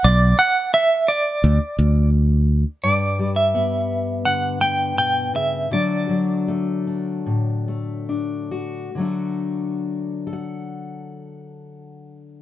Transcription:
0.04 B1 D5
0.39 F#5
0.74 E5
1.08 D5
1.44 D2
1.79 D2
2.83 G2 D5
3.19 G3
3.36 E5
3.55 B3
4.25 D3 F#5
4.61 B3 G5
4.97 B2 G5
5.33 C#3 E5
5.71 D3 F#3 A3 D4 F#4 D5
6.09 F#3
6.48 A3
6.87 D4
7.26 A2
7.68 A3
8.09 D4
8.51 F#4
8.95 D3 F#3
8.99 A3 D4
9.03 F#4
10.27 A4
10.33 F#5

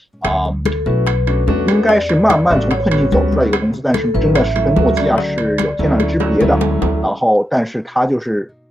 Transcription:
0.24 D2, high bongo, high conga, high timbale
0.45 high bongo, high conga
0.65 A4, high bongo, high conga, high timbale
0.86 B1 A3 C#4 E4 F#4 B4, high bongo, high conga
1.07 high bongo, high conga, high timbale
1.27 A3 C#4 D4 F#4, high conga, high timbale
1.47 E2 A3 C#4 D4 F#4, high bongo, low bongo, high conga, low timbale
1.68 high bongo, high timbale
1.89 D5, high bongo, high conga
2.09 high bongo, high conga, high timbale
2.30 high bongo, high conga, high timbale
2.50 A1 G3 A3 D4 F#4, high bongo, high conga
2.71 C#5, high bongo, high conga, high timbale
2.91 G3 B3 C#4 F#4, high conga, high timbale
3.12 D2 G3 B3 C#4 F#4, high bongo, low bongo, high conga
3.32 high bongo, high conga
3.53 high bongo, high conga, high timbale
3.74 high bongo, high conga
3.94 A4, high bongo, high conga, high timbale
4.14 A1 F#3 A3 C#4 E4 B4, high bongo, high conga
4.35 E5, high bongo, high conga, high timbale
4.55 F#3 A3 C#4 E4 E5, high conga, high timbale
4.76 D2 C#3 F#3 A3 F#4, high bongo, low bongo, high conga, low timbale
4.97 D5, high bongo, high conga, high timbale
5.18 high bongo, high conga
5.38 high bongo, high conga, high timbale
5.58 high bongo, high conga, high timbale
5.79 D2 F#3 A3 C#4 E4, high bongo, high conga
6.00 high bongo, high conga, high timbale
6.20 F#3 A3 C#4 F#4, high bongo, high conga, high timbale
6.41 D2 F#3 A3 C#4 E4, low bongo, high conga
6.61 low bongo, high conga, low timbale
6.82 D2 F#3 A3 C#4 E4, low bongo, low conga, low timbale

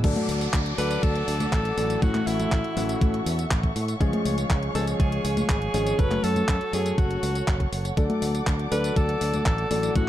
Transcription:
0.04 D2 F#3 A3 D4 A4 D5 F#5 D6, kick, closed hi-hat, crash, tambourine, downlifter
0.16 closed hi-hat, high conga
0.29 D2, open hi-hat, tambourine
0.41 closed hi-hat, tambourine
0.53 D2, kick, clap, closed hi-hat, tambourine
0.66 closed hi-hat
0.78 D2 F#3 A3 D4 A4 B4, open hi-hat, tambourine
0.91 closed hi-hat, tambourine
1.03 D2 A4, kick, closed hi-hat, tambourine
1.16 closed hi-hat
1.28 D2, open hi-hat, tambourine
1.40 closed hi-hat, tambourine, high conga
1.53 A1 A4, kick, clap, closed hi-hat, tambourine
1.65 closed hi-hat
1.77 A1 A2 F#3 A3 D4 A4, open hi-hat, tambourine
1.90 closed hi-hat, tambourine
2.02 A2 E3 A3 C#4 F#4 E5 C#6, kick, closed hi-hat, tambourine
2.15 clap, closed hi-hat, high conga
2.27 A1 E4, open hi-hat, tambourine
2.40 closed hi-hat, tambourine, high conga
2.52 A1, kick, clap, closed hi-hat, tambourine
2.64 closed hi-hat
2.77 A1 A2 E3 A3 C#4 F#4, open hi-hat, tambourine
2.89 closed hi-hat, tambourine
3.01 A2, kick, closed hi-hat, tambourine
3.14 closed hi-hat
3.26 E2, open hi-hat, tambourine
3.39 closed hi-hat, tambourine
3.51 A1, kick, clap, closed hi-hat, tambourine
3.63 kick, closed hi-hat
3.76 A2, open hi-hat, tambourine
3.88 closed hi-hat, tambourine
4.00 C#2 F3 G#3 C#4 G#4 C#5 F5, kick, closed hi-hat, tambourine
4.13 closed hi-hat, high conga
4.25 C#2, open hi-hat, tambourine
4.38 closed hi-hat, tambourine
4.50 C#2, kick, clap, closed hi-hat, tambourine
4.63 closed hi-hat
4.75 C#2 F3 G#3 C#4 G#4 A4, open hi-hat, tambourine
4.87 closed hi-hat, tambourine
5.00 C#2 G#4, kick, closed hi-hat, tambourine
5.12 closed hi-hat
5.25 C#2, open hi-hat, tambourine
5.37 closed hi-hat, tambourine, high conga
5.49 G#1 G#4, kick, clap, closed hi-hat, tambourine
5.62 closed hi-hat
5.74 G#1 F3 G#3 C#4 G#4, open hi-hat, tambourine
5.87 closed hi-hat, tambourine
5.99 F#1 F#3 A3 C#4 A4 B4 F#5, kick, closed hi-hat, tambourine
6.11 clap, closed hi-hat, high conga
6.24 F#2 A4, open hi-hat, tambourine
6.36 closed hi-hat, tambourine, high conga
6.48 F#2, kick, clap, closed hi-hat, tambourine
6.61 closed hi-hat
6.73 F#2 F#3 A3 C#4 G#4 A4, open hi-hat, tambourine
6.86 closed hi-hat, tambourine
6.98 F#1 F#4, kick, closed hi-hat, tambourine
7.11 closed hi-hat
7.23 C#2, open hi-hat, tambourine
7.35 closed hi-hat, tambourine
7.48 F#1, kick, clap, closed hi-hat, tambourine
7.60 kick, closed hi-hat
7.72 F#1, open hi-hat, tambourine
7.85 closed hi-hat, tambourine
7.97 D2 F#3 A3 D4 A4 D5 D6, kick, closed hi-hat, tambourine
8.10 closed hi-hat, high conga
8.22 D2, open hi-hat, tambourine
8.35 closed hi-hat, tambourine
8.47 D2, kick, clap, closed hi-hat, tambourine
8.59 closed hi-hat
8.72 D2 F#3 A3 D4 A4 B4, open hi-hat, tambourine
8.84 closed hi-hat, tambourine
8.96 D2 A4, kick, closed hi-hat, tambourine
9.09 closed hi-hat
9.21 D2, open hi-hat, tambourine
9.34 closed hi-hat, tambourine, high conga
9.46 A1 A4, kick, clap, closed hi-hat, tambourine
9.58 closed hi-hat
9.71 A1 A2 F#3 A3 D4 A4, open hi-hat, tambourine
9.83 closed hi-hat, tambourine
9.96 A2 E3 A3 C#4 F#4 E5 C#6, kick, closed hi-hat, tambourine

